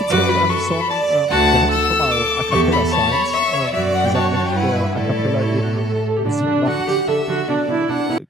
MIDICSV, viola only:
0, 0, Header, 1, 2, 480
1, 0, Start_track
1, 0, Key_signature, 2, "major"
1, 0, Tempo, 403769
1, 124, Time_signature, 3, 2, 24, 8
1, 4924, Tempo, 423729
1, 7324, Tempo, 407056
1, 9588, End_track
2, 0, Start_track
2, 0, Title_t, "Viola"
2, 0, Program_c, 0, 41
2, 121, Note_on_c, 0, 66, 86
2, 344, Note_off_c, 0, 66, 0
2, 1559, Note_on_c, 0, 66, 92
2, 1777, Note_off_c, 0, 66, 0
2, 2989, Note_on_c, 0, 67, 88
2, 3213, Note_off_c, 0, 67, 0
2, 4435, Note_on_c, 0, 66, 86
2, 4888, Note_off_c, 0, 66, 0
2, 4922, Note_on_c, 0, 66, 76
2, 5379, Note_off_c, 0, 66, 0
2, 5386, Note_on_c, 0, 64, 70
2, 5857, Note_off_c, 0, 64, 0
2, 5864, Note_on_c, 0, 64, 62
2, 6345, Note_off_c, 0, 64, 0
2, 6362, Note_on_c, 0, 64, 68
2, 6587, Note_off_c, 0, 64, 0
2, 6603, Note_on_c, 0, 66, 62
2, 6651, Note_off_c, 0, 66, 0
2, 6730, Note_on_c, 0, 67, 58
2, 6839, Note_off_c, 0, 67, 0
2, 6846, Note_on_c, 0, 69, 74
2, 7081, Note_off_c, 0, 69, 0
2, 7087, Note_on_c, 0, 69, 70
2, 7218, Note_on_c, 0, 67, 59
2, 7235, Note_off_c, 0, 69, 0
2, 7322, Note_off_c, 0, 67, 0
2, 7329, Note_on_c, 0, 62, 85
2, 7811, Note_on_c, 0, 66, 84
2, 7829, Note_off_c, 0, 62, 0
2, 8039, Note_off_c, 0, 66, 0
2, 8047, Note_on_c, 0, 67, 76
2, 8141, Note_off_c, 0, 67, 0
2, 8290, Note_on_c, 0, 69, 79
2, 8384, Note_off_c, 0, 69, 0
2, 8537, Note_on_c, 0, 66, 79
2, 8769, Note_off_c, 0, 66, 0
2, 8773, Note_on_c, 0, 62, 79
2, 8868, Note_off_c, 0, 62, 0
2, 9017, Note_on_c, 0, 64, 79
2, 9252, Note_on_c, 0, 62, 75
2, 9269, Note_off_c, 0, 64, 0
2, 9480, Note_off_c, 0, 62, 0
2, 9488, Note_on_c, 0, 64, 77
2, 9582, Note_off_c, 0, 64, 0
2, 9588, End_track
0, 0, End_of_file